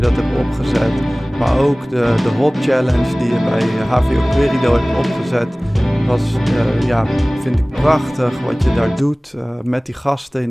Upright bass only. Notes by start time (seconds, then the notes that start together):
0.04 A1
1.33 G1
2.04 A1
2.90 D2
3.83 muted upright bass stroke
3.97 C2
4.68 D2
5.62 G#1
5.75 A1
7.04 G1
7.76 A1
8.61 D2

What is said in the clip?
dat hebt opgezet. Maar ook de, de Hot Challenge die je bij HVO Querido hebt opgezet was, uh, ja, vind ik prachtig wat je daar doet uh, met die gasten in